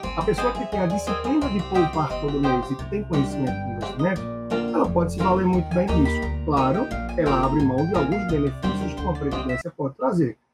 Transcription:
<<
  \new Staff \with { instrumentName = "Mandolin" } { \time 4/4 \key c \minor \tempo 4 = 174 r4 <c' aes' ees'' aes''>16 r4. r16 <c' aes' ees'' aes''>16 r8. | r4 <c' g' ees'' g''>16 r4. r16 <c' g' ees'' g''>16 r8. | r2 g''4. ees''8 | d''2. r4 |
r8 aes''8 bes''8 b''8 bes''4. g''8 | f''8 aes''8 g''8 bes''8 aes''8 g''8 aes''8 f''8 | ees''8 d''8 c''8 bes'8 c''8 d''8 ees''8 e''8 | }
  \new Staff \with { instrumentName = "Five-string banjo" } { \time 4/4 \key c \minor c'4 c'8 aes'8 aes'8 aes'8 c'8 aes'8 | c'8 g'8 c'8 g'8 c'8 g'8 c''8 g'8 | r4 <c' g'>8 r4. <c' g'>8 r8 | r4 <c' f' bes'>8 r4. <c' f' bes'>8 r8 |
r4 <ees' g'>8 r4. <ees' g'>8 r8 | r4 <c' f' bes'>8 r4. <c' f' bes'>8 r8 | r4 <c' g'>8 r4. <c' g'>8 r8 | }
  \new Staff \with { instrumentName = "Steel-string acoustic guitar" } { \time 4/4 \key c \minor << { aes''8 g''8 f''8 e''8 ees''8 d''8 bes'8 c''8 | ees''8 f''8 g''8 f''8 ees''8 r4. | r4 <ees g d' g'>8 <d' g'>8 r2 | r4 <d bes c' f'>8 <c' f'>8 r4 <d bes c' f'>8 <c' f'>8 |
r4 <ees bes ees' g'>4 r4 <ees bes ees' g'>8 <ees' g'>8 | r4 <d bes c' f'>8 <c' f'>8 r2 | r4 <ees g d' g'>8 <d' g'>8 r2 | } \\ { r1 | r1 | c2 g,4 aes4 | bes,2 f,2 |
ees2 bes,2 | bes,2 aes,4 bes,4 | c2 d4 c4 | } >> }
  \new Staff \with { instrumentName = "Upright bass" } { \clef bass \time 4/4 \key c \minor aes,,2 ees,2 | c,2 g,,2 | c,2 g,,2 | bes,,2 f,,2 |
ees,4 ees,4 d,4 c,4 | bes,,4 g,,4 aes,,4 bes,,4 | c,4 ees,4 d,4 c,4 | }
>>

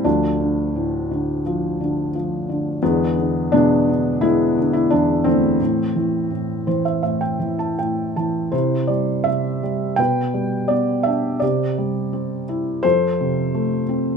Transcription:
<<
  \new Staff \with { instrumentName = "Felt piano" } { \time 4/4 \key a \minor \tempo 4 = 85 << { r1 | r1 | r4. c''16 e''16 e''16 g''8 a''16 g''8 a''8 | \key c \major r1 |
r1 | } \\ { d'2 r2 | b4 d'4 e'8. e'16 d'8 c'8~ | c'2. r4 | c''8 d''8 e''4 g''4 d''8 e''8 |
d''4. r8 c''4. r8 | } >> }
  \new Staff \with { instrumentName = "Felt piano" } { \clef bass \time 4/4 \key a \minor << { <f a>2 r2 | <d gis>4 <gis b>4 <gis b>4. <e a>8~ | <e a>2. r4 | \key c \major e'2 b'2 |
g'2 a'2 | } \\ { d,8 d8 a,8 d8 f8 d8 f8 d8 | e,8 d8 b,8 d4 d8 e,8 d8 | a,8 e8 a,8 e8 a,8 e8 a,8 e8 | c8 g8 c8 g8 b,8 g8 b8 d'8 |
c8 g8 c'8 e'8 f,8 c8 a8 c'8 | } >> }
>>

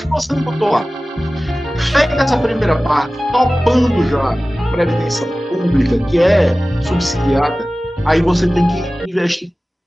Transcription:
<<
  \new Staff \with { instrumentName = "Clean electric guitar" } { \time 4/4 \key bes \mixolydian \tempo 4 = 106 r2 r8 f'16 bes'16 des''16 ees''16 f''16 aes''16 | d''4 r8 aes''16 f''16 e''16 ees''16 des''16 aes'16 f'16 e'16 d'8 | <f' bes'>8 <c' aes'>8 bes'4 r2 | <f' bes'>8 <c' aes'>8 bes'4 r4 aes''16 f''16 des''16 bes'16 | }
  \new Staff \with { instrumentName = "Tonewheel organ" } { \time 4/4 \key bes \mixolydian r8 <des' f' g'>4.~ <des' f' g'>16 r16 <des' f' g'>8 <des' f' bes'>4 | <c' d' aes'>4.~ <c' d' aes'>16 r16 <a ees' g'>8 <a ees' a'>8. <a ees' g'>8. | r8 <c' d' aes'>4.~ <c' d' aes'>16 r16 <c' d' g'>8 <c' d' bes'>4~ | <c' d' bes'>8. r4 r16 <c' d' f'>8 <c' d' aes'>8. <c' d' aes'>8. | }
  \new Staff \with { instrumentName = "Fingered electric bass" } { \clef bass \time 4/4 \key bes \mixolydian ees,16 r16 ees8 r4 ees,8 des,16 r16 bes,,8. c,16 | bes,,16 r16 bes,,8 r4 f,,4 g,,8 a,,8 | bes,,16 r16 bes,8 r4 bes,,8 aes,,16 r16 f,8. bes,,16 | d,16 r16 bes,,8 r4 aes,,2 | }
>>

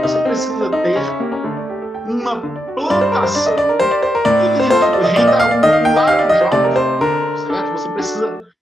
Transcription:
\new Staff \with { instrumentName = "Grand piano" } { \time 3/4 \key g \minor \tempo 4 = 130 << { ees'8 c'4 ees'8 cis'8 ais16 cis'16 | a2 r4 | d''16 c''16 bes'16 c''16 d''16 ees''16 d''16 bes'16 c''16 d''16 c''16 bes'16 | d''8. c''16 c''16 ees''16 d''16 ees''16 d''16 ees''16 f''16 d''16 |
ees''16 f''16 g''16 ees''16 f''16 d''16 ees''16 c''16 d''16 bes'16 c''8 | bes'4 a'4. r8 | } \\ { c16 ees''16 a'16 c''16 a''16 c''16 a'16 c''16 cis16 e''16 g'16 ais'16 | d16 d''16 g'16 a'16 g''16 a'16 g'16 a'16 d16 d''16 fis'16 a'16 | g,4 d'4 <g' bes'>4 | a,4 <f' a'>4 <bes, bes f'>4 |
ees4 <ees' g'>4 <c a ees' a'>4 | d4 d'4 <d' fis'>4 | } >> }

